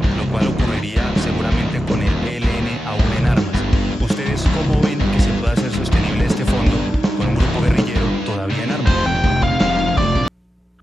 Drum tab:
CC |----------------|----------------|x-x-x-x-x-x-x-x-|x-x-x-x-x-x-x-x-|
HH |o-o-o-o-o-o-o-o-|o-o-o-o-o-o-----|----------------|----------------|
SD |----o-------o---|----o-----------|----o-------o---|----o-------o---|
T1 |----------------|----------------|----------------|----------------|
BD |o-----o---o-----|o-----o---o-----|o--o--o-o--o----|o--o--o-o--o----|

CC |x-x-x-x-x-x-x-x-|x-x-x-x---------|x-x-x-x-x-x-x-x-|
HH |----------------|----------------|----------------|
SD |----o-------o---|----o---------o-|--------o-------|
T1 |----------------|------------o---|----------------|
BD |o--o--o-o--o----|o--o--o---------|o---o-o-----o-o-|